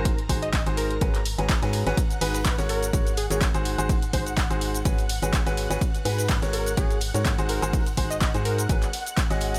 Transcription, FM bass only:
X:1
M:4/4
L:1/16
Q:"Swing 16ths" 1/4=125
K:G#m
V:1 name="FM bass" clef=bass
G,,,2 G,,,3 G,,,3 G,,,3 G,,,2 G,,2 G,,, | z2 G,,,3 G,,,3 G,,,3 G,,,2 G,,,2 G,,,- | G,,,2 G,,,3 G,,,3 G,,,3 G,,,2 G,,,2 G,,, | z2 G,,3 G,,,3 G,,,3 G,,2 G,,,2 G,,,- |
G,,,2 G,,,3 G,,3 G,,, z4 G,,,3 |]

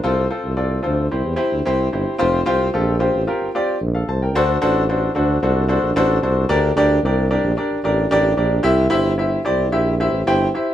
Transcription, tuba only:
X:1
M:4/4
L:1/16
Q:1/4=112
K:F
V:1 name="Tuba" clef=bass
C,,2 z C,,3 D,,2 C,, E,, z D,, C,,2 G,,, z | F,,,2 C,,2 B,,,3 A,,, z G,,, z2 B,,,2 C,,2 | D,,2 A,,,4 D,,2 C,,3 B,,, A,,,2 C,,2 | D,,2 D,,2 C,,3 B,,, z A,,, A,,,2 A,,,2 B,,,2 |
C,,2 G,,,4 C,,2 B,,,3 A,,, G,,,2 z2 |]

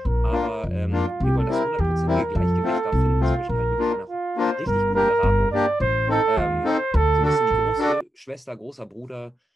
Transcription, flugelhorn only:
X:1
M:2/4
L:1/16
Q:1/4=105
K:Bb
V:1 name="Flugelhorn"
B4 z2 F2 | G A B2 G2 B2 | A6 F2 | B4 F2 c2 |
[K:Gm] B2 B4 d2 | c2 A2 F2 c2 | A2 A4 d2 |]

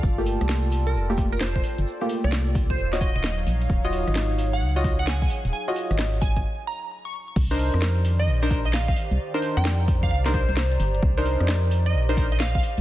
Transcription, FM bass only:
X:1
M:4/4
L:1/16
Q:"Swing 16ths" 1/4=131
K:Cm
V:1 name="FM bass" clef=bass
G,,,3 C,,4- C,, F,,,6 z G,,, | z3 C,,4- C,, E,,,3 E,,,3 B,,,2 | E,,,3 A,,,4- A,,, _D,,6 z E,,, | z3 A,,,4- A,,, z8 |
C,,3 F,,4- F,, B,,,6 z C,, | z3 F,,4- F,, C,,3 C,,3 G,,,2 | C,,3 F,,4- F,, B,,,6 z2 |]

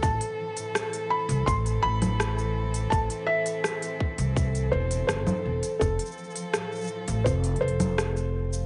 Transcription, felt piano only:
X:1
M:4/4
L:1/8
Q:1/4=83
K:Am
V:1 name="Felt piano"
a3 b c' b3 | a e4 c c2 | A4 c c3 |]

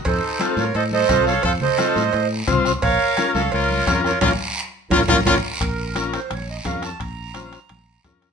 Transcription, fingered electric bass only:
X:1
M:4/4
L:1/8
Q:1/4=173
K:Bbm
V:1 name="Fingered electric bass" clef=bass
F,, z2 =A,, A,,2 C,,2 | F,, z2 =A,, A,,2 C,,2 | B,,, z2 D,, D,,2 F,,2 | B,,, z3 B,,, B,,, B,,, z |
B,,,4 B,,,2 F,,2 | B,,,4 B,,,2 F,,2 |]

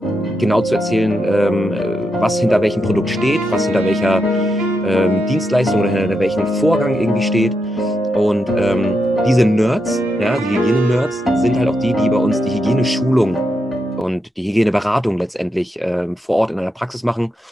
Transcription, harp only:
X:1
M:4/4
L:1/16
Q:1/4=86
K:Ablyd
V:1 name="Harp"
A,2 C4 [A,CF]4 F2 C2 F2 | E,2 E4 [A,EF]4 F2 E2 F2 | E,2 C2 [A,CA]4 A,2 A2 [A,CA]4 | F,2 C D [B,DF]4 B,2 F2 [B,DF]4 |
G,2 C D [G,E]4 G,2 E2 [G,E]4 |]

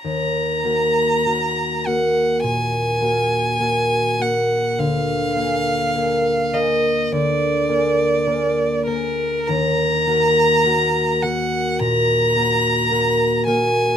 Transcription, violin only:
X:1
M:4/4
L:1/8
Q:1/4=52
K:Ebm
V:1 name="Violin"
b3 g a3 g | f3 e =d3 B | b3 g b3 a |]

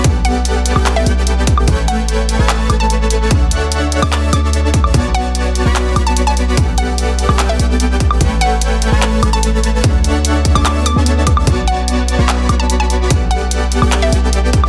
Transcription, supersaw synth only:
X:1
M:4/4
L:1/16
Q:1/4=147
K:D
V:1 name="Supersaw synth"
[B,GAdf]6- [B,GAdf] [B,GAdg]3 [B,GAdg]6 | [A,ABcg]6- [A,ABcg] [A,ABca]3 [A,ABca]6 | [DAcef]6- [DAcef] [DAcea]3 [DAcea]6 | [B,Fcda]6- [B,Fcda] [B,Fcdb]3 [B,Fcdb]6 |
[B,GAdf]6- [B,GAdf] [B,GAdg]3 [B,GAdg]6 | [A,ABcg]6- [A,ABcg] [A,ABca]3 [A,ABca]6 | [DAcef]6- [DAcef] [DAcea]3 z [DAcea]4- [DAcea] | [B,Fcda]6- [B,Fcda] [B,Fcdb]3 [B,Fcdb]6 |
[B,GAdf]6- [B,GAdf] [B,GAdg]3 [B,GAdg]6 |]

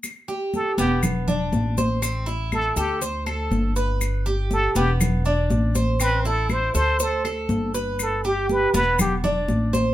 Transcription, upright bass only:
X:1
M:4/4
L:1/8
Q:1/4=121
K:G
V:1 name="Upright bass" clef=bass
z3 E,,,3 A,,,2- | A,,,3 D,,3 G,,,2- | G,,,3 E,,,3 A,,,2- | A,,,3 D,,3 G,,,2- |
G,,,3 E,,,3 A,,,2 |]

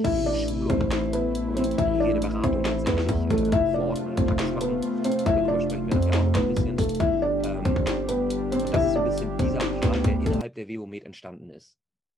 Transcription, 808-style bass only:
X:1
M:4/4
L:1/16
Q:1/4=138
K:Am
V:1 name="808-style bass" clef=bass
A,,,6 A,,, A,,,8- A,,, | A,,,6 A,,,4 E,,2 E,,2 A,,,2 | F,,,4 z2 F,,, F,,,4- F,,, z4 | F,,,6 F,,4 F,,,2 F,,,2 F,,,2 |
G,,,6 G,,, G,,,8- G,,, | G,,,6 G,,,4 D,,2 D,,2 G,,,2 |]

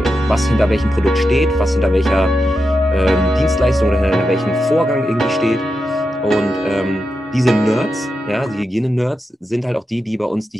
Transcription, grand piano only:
X:1
M:4/4
L:1/8
Q:1/4=56
K:Ebm
V:1 name="Grand piano"
[B,DGBd]2 [B,DGBd]2 [B,DGBd]2 [B,DGBd]2 | [DEGBd]2 [DEGBd]2 [DEGBe]2 [DEGBe]2 |]
V:2 name="Grand piano" clef=bass
D,3 z4 z | B,,3 z4 z |]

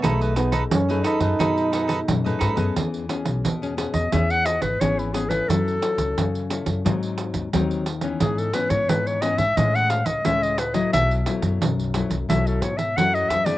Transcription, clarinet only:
X:1
M:4/4
L:1/16
Q:1/4=88
K:Bmix
V:1 name="Clarinet"
z16 | z6 z d e f d B c E G B | A6 z8 z2 | G A B c B c d e d f =f d e d B d |
e2 z6 e A c e f d e =d |]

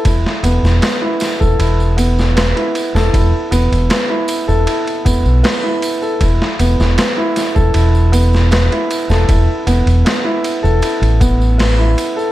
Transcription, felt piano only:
X:1
M:4/4
L:1/16
Q:1/4=78
K:Clyd
V:1 name="Felt piano"
E2 B,2 B E2 A E2 B,2 B E2 A | E2 B,2 B E2 A E2 B,2 B E2 A | E2 B,2 B E2 A E2 B,2 B E2 A | E2 B,2 B E2 A E2 B,2 B E2 A |]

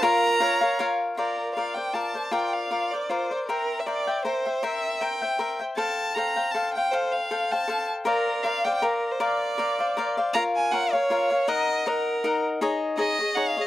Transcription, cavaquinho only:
X:1
M:3/4
L:1/8
Q:"Swing" 1/4=157
K:Bbm
V:1 name="Cavaquinho"
[FBdf]2 [FBdf] [Bdf] [FBdf]2 | [K:Bb] [FBcd]2 [FBcd] [Bcd] [FBcd] [Bcd] | [FBcd]2 [FBcd] [Bcd] [FBcd] [Bcd] | [Bc=eg]2 [Bceg] [ceg] [Bceg] [ceg] |
[Bc=eg]2 [Bceg] [ceg] [Bceg] [ceg] | [Acfg]2 [Acfg] [cfg] [Acfg] [cfg] | [Acfg]2 [Acfg] [cfg] [Acfg]2 | [Bcdf]2 [Bcdf] [cdf] [Bcdf]2 |
[Bcdf]2 [Bcdf] [cdf] [Bcdf] [cdf] | [K:Bbm] [FBdf]2 [FBdf] [Bdf] [FBdf] [Bdf] | [EBeg]2 [EBeg]2 [EBeg]2 | [EAde]2 [EAde] [Ade] [EAde] [Ade] |]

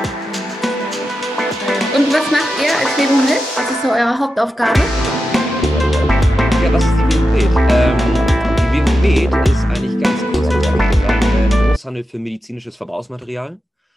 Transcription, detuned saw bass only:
X:1
M:4/4
L:1/16
Q:"Swing 16ths" 1/4=102
K:Am
V:1 name="Detuned saw bass" clef=bass
A,,,2 z4 D,,3 G,,,2 A,,,4- A,,,- | A,,, A,,,2 A,,,2 A,,,3 z8 | A,,,2 z6 z G,,,2 A,,,4- A,,,- | A,,, A,,,2 C,,2 z4 z C,,4 z2 |
A,,,2 z6 z G,,,2 A,,,4- A,,, |]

